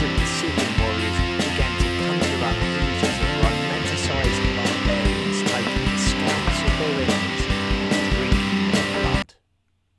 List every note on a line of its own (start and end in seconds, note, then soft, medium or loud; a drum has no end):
0.00 0.46 E3 medium
0.00 0.16 G3 medium
0.00 0.18 C4 medium
0.00 0.18 D4 medium
0.00 0.20 G4 medium
0.17 0.57 G3 medium
0.17 0.59 C4 medium
0.17 0.59 D4 medium
0.17 0.60 G4 medium
0.17 kick loud
0.17 open hi-hat medium
0.48 0.58 E2 medium
0.57 0.68 G2 medium
0.57 0.77 G3 medium
0.57 0.80 C4 medium
0.57 0.79 D4 medium
0.57 0.78 G4 medium
0.57 snare loud
0.57 open hi-hat medium
0.78 1.27 F2 medium
0.78 0.98 F3 medium
0.78 1.00 C4 medium
0.78 1.01 F4 medium
0.78 1.02 A4 medium
0.78 kick medium
0.99 1.39 F3 medium
0.99 1.41 C4 medium
0.99 1.41 F4 medium
0.99 1.42 A4 medium
0.99 open hi-hat medium
1.19 kick medium
1.29 1.49 F2 medium
1.39 1.79 F3 medium
1.39 1.62 C4 medium
1.39 1.61 F4 medium
1.39 1.59 A4 medium
1.39 snare loud
1.39 open hi-hat medium
1.50 1.59 F2 medium
1.59 1.98 F2 medium
1.59 1.80 C4 medium
1.59 1.80 F4 medium
1.59 1.81 A4 medium
1.59 kick medium
1.79 2.19 F3 medium
1.79 2.21 C4 medium
1.79 2.22 F4 medium
1.79 2.23 A4 medium
1.79 kick loud
1.79 open hi-hat medium
2.00 2.20 F3 medium
2.20 2.42 F2 medium
2.20 2.59 F3 medium
2.20 2.43 C4 medium
2.20 2.41 F4 medium
2.20 2.39 A4 loud
2.20 snare loud
2.20 open hi-hat medium
2.40 2.51 F3 medium
2.40 2.62 C4 medium
2.40 2.62 F4 medium
2.40 2.63 A4 medium
2.51 2.61 A2 medium
2.51 kick medium
2.61 3.00 F3 medium
2.61 2.81 F3 medium
2.61 3.03 C4 medium
2.61 3.03 F4 medium
2.61 3.04 A4 medium
2.61 kick medium
2.61 open hi-hat soft
2.82 kick medium
2.91 3.11 F2 medium
2.91 snare soft
3.02 3.41 F3 medium
3.02 3.25 C4 medium
3.02 3.22 F4 medium
3.02 3.20 A4 medium
3.02 snare loud
3.02 open hi-hat medium
3.12 3.24 C2 medium
3.21 3.71 D3 medium
3.21 3.44 F4 medium
3.21 3.45 A4 medium
3.21 kick medium
3.25 3.43 C4 medium
3.43 3.81 F3 medium
3.43 3.84 C4 medium
3.43 3.84 F4 medium
3.43 3.85 A4 medium
3.43 kick loud
3.43 open hi-hat medium
3.72 3.82 D2 medium
3.83 4.03 F#2 medium
3.83 4.23 F3 medium
3.83 4.06 C4 medium
3.83 4.04 F4 medium
3.83 4.02 A4 medium
3.83 snare medium
4.03 4.25 C4 medium
4.03 4.23 F4 medium
4.03 4.23 A4 medium
4.03 mid tom medium
4.14 floor tom medium
4.23 4.53 G2 medium
4.23 4.64 G3 medium
4.23 4.65 C4 medium
4.23 4.66 D4 medium
4.23 4.68 G4 loud
4.23 kick medium
4.23 open hi-hat medium
4.23 crash medium
4.45 kick medium
4.54 4.74 G2 medium
4.65 5.05 G3 medium
4.65 4.88 C4 medium
4.65 4.87 D4 medium
4.65 4.85 G4 medium
4.65 snare loud
4.65 open hi-hat medium
4.75 4.85 G2 medium
4.85 5.24 G2 medium
4.85 5.06 C4 medium
4.85 5.08 D4 medium
4.85 5.08 G4 medium
4.85 kick medium
5.05 5.45 G3 medium
5.05 5.46 C4 medium
5.05 5.48 D4 medium
5.05 5.49 G4 medium
5.05 kick loud
5.05 open hi-hat medium
5.26 5.45 G3 medium
5.46 5.67 G2 medium
5.46 5.85 G3 medium
5.46 5.68 C4 medium
5.46 5.66 D4 loud
5.46 5.65 G4 medium
5.46 snare loud
5.46 open hi-hat medium
5.65 5.75 G3 medium
5.65 5.86 C4 medium
5.65 5.87 D4 medium
5.65 5.89 G4 medium
5.76 5.86 C3 medium
5.76 kick medium
5.86 6.26 G3 medium
5.86 6.06 G3 medium
5.86 6.26 C4 loud
5.86 6.28 D4 medium
5.86 6.29 G4 loud
5.86 kick medium
5.86 open hi-hat soft
6.07 kick medium
6.17 6.37 G2 medium
6.26 6.66 G3 medium
6.26 6.50 C4 medium
6.26 6.48 D4 medium
6.26 6.46 G4 medium
6.26 snare loud
6.26 open hi-hat soft
6.38 6.47 D2 medium
6.46 6.96 E3 medium
6.46 6.67 C4 medium
6.46 6.69 D4 medium
6.46 6.70 G4 medium
6.46 kick medium
6.67 7.08 G3 medium
6.67 7.09 C4 medium
6.67 7.11 D4 medium
6.67 7.11 G4 medium
6.67 kick loud
6.67 open hi-hat medium
6.99 7.08 E2 medium
7.08 7.28 G2 medium
7.08 7.48 G3 medium
7.08 7.31 C4 loud
7.08 7.30 D4 medium
7.08 7.28 G4 medium
7.08 snare loud
7.08 open hi-hat medium
7.28 7.49 C4 medium
7.28 7.50 D4 medium
7.28 7.51 G4 medium
7.40 kick medium
7.48 7.79 G2 loud
7.48 7.89 G3 medium
7.48 7.91 C4 medium
7.48 7.92 D4 medium
7.48 7.93 G4 loud
7.48 kick medium
7.48 open hi-hat medium
7.71 kick medium
7.81 8.00 G2 medium
7.90 8.31 G3 medium
7.90 8.14 C4 medium
7.90 8.12 D4 medium
7.90 8.10 G4 medium
7.90 snare loud
7.90 open hi-hat medium
8.01 8.11 G2 medium
8.11 8.50 G2 medium
8.11 8.33 C4 medium
8.11 8.34 D4 medium
8.11 8.35 G4 medium
8.11 kick medium
8.32 8.72 G3 medium
8.32 8.73 C4 medium
8.32 8.75 D4 medium
8.32 8.76 G4 medium
8.32 kick loud
8.32 open hi-hat medium
8.52 8.72 G3 loud
8.72 8.94 G2 medium
8.72 9.13 G3 medium
8.72 8.97 C4 loud
8.72 8.95 D4 loud
8.72 8.93 G4 loud
8.72 snare loud
8.72 open hi-hat medium
8.94 9.04 G3 medium
8.94 9.14 C4 medium
8.94 9.15 D4 medium
8.94 9.16 G4 medium
9.04 9.14 C3 medium
9.04 kick medium
9.14 9.22 G3 medium
9.14 9.22 G3 loud
9.14 9.22 C4 loud
9.14 9.22 D4 medium
9.14 9.22 G4 medium
9.14 kick medium
9.14 open hi-hat soft